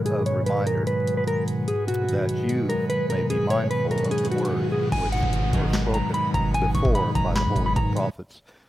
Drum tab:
CC |------------------------------------------------|------------------------------------------------|------------------------------------------------|x-----------------------------------------------|
HH |x-----x-----x-----x-----x-----x-----x-----x-----|x-----x-----x-----x-----x-----x-----x-----x-----|x-----x-----x-----x-x-x-x-x-x-x-x-x-------------|x-----x-----x-----x-----x-----x-----x-----x-----|
CP |------------------------------------------------|------------------------------------------------|------------------------------------------------|------------------------x-----------------------|
SD |------------------------------------------------|------------------------------------------------|------------------------------------------------|------------------------o-----------------------|
BD |------------------------------------------------|------------------------------------------------|------------------------------------------------|o--------o--------o-----------------------o-----|

CC |------------------------------------------------|
HH |x-----x-----x-----x-----x-----x-----x-----x-----|
CP |------------------------x-----------------------|
SD |------------------------o-----------------------|
BD |------o--o--------o-----------o-----o-----------|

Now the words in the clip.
of reminder, that you may be mindful of the word which were spoken before by the holy prophets,